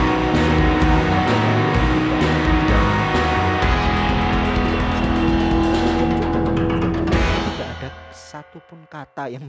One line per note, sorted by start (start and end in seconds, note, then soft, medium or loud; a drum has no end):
0.00 0.19 B1 loud
0.00 0.80 B2 loud
0.00 0.33 D#3 loud
0.00 0.35 F#3 loud
0.00 0.36 B3 loud
0.00 0.37 D#4 loud
0.33 0.65 D#2 loud
0.33 0.80 D#3 medium
0.33 0.61 F#3 medium
0.33 0.60 B3 medium
0.33 snare loud
0.33 open hi-hat medium
0.38 0.57 D#4 medium
0.57 0.83 B3 medium
0.57 0.83 D#4 medium
0.57 kick loud
0.61 0.81 F#3 medium
0.80 0.97 D#2 loud
0.80 1.28 B2 loud
0.80 1.24 D#3 medium
0.80 1.06 F#3 loud
0.80 1.05 B3 loud
0.80 kick loud
0.80 open hi-hat medium
0.85 1.02 D#4 loud
1.03 1.19 F#2 loud
1.03 1.28 B3 medium
1.03 1.29 D#4 medium
1.08 1.26 F#3 medium
1.26 1.58 A2 medium
1.26 1.73 D#3 medium
1.26 1.74 F#3 medium
1.26 1.75 B3 loud
1.26 snare loud
1.26 open hi-hat medium
1.30 1.75 D#4 medium
1.73 2.06 B1 loud
1.73 2.44 B2 loud
1.73 2.18 D#3 loud
1.73 2.19 F#3 loud
1.73 2.21 B3 loud
1.73 2.23 D#4 loud
1.73 kick loud
1.73 open hi-hat medium
2.20 2.36 D#2 loud
2.20 2.66 D#3 medium
2.20 2.47 F#3 medium
2.20 2.44 B3 medium
2.20 snare loud
2.20 open hi-hat medium
2.24 2.42 D#4 medium
2.43 2.61 E2 medium
2.43 2.68 B3 medium
2.43 2.68 D#4 medium
2.43 kick medium
2.48 2.66 F#3 medium
2.66 3.00 G#2 loud
2.66 3.14 B2 loud
2.66 3.13 D#3 loud
2.66 2.93 F#3 loud
2.66 2.90 B3 loud
2.66 2.89 D#4 loud
2.66 kick loud
2.66 open hi-hat medium
2.90 3.16 B3 medium
2.90 3.17 D#4 medium
2.94 3.15 F#3 medium
3.14 3.30 D#2 medium
3.14 3.60 D#3 medium
3.14 3.61 F#3 medium
3.14 3.61 B3 medium
3.14 snare loud
3.14 open hi-hat medium
3.18 3.62 D#4 medium
3.36 3.53 F#2 medium
3.60 7.02 E1 loud
3.60 7.10 E3 loud
3.60 7.11 G#3 loud
3.60 7.12 B3 loud
3.60 7.13 E4 loud
3.60 7.13 G#4 loud
3.60 kick loud
3.60 crash medium
3.85 kick medium
3.85 crash soft
3.96 crash soft
4.09 kick medium
4.09 crash medium
4.21 crash soft
4.33 kick medium
4.33 crash soft
4.45 crash soft
4.56 kick medium
4.56 crash medium
4.68 crash medium
4.80 kick medium
4.80 crash soft
4.91 crash soft
5.04 kick medium
5.04 crash medium
5.16 crash medium
5.28 kick medium
5.28 crash medium
5.40 crash medium
5.51 kick medium
5.51 crash medium
5.63 crash medium
5.73 snare loud
5.85 snare medium
5.99 high tom medium
6.10 high tom medium
6.22 high tom loud
6.33 mid tom loud
6.46 mid tom loud
6.57 mid tom loud
6.69 mid tom loud
6.82 mid tom medium
6.94 floor tom loud
7.07 floor tom loud
7.12 7.32 E1 loud
7.12 7.33 E3 loud
7.12 7.34 G#3 loud
7.12 7.34 B3 loud
7.12 7.34 E4 loud
7.12 7.35 G#4 loud
7.12 kick loud
7.12 snare loud
7.12 crash loud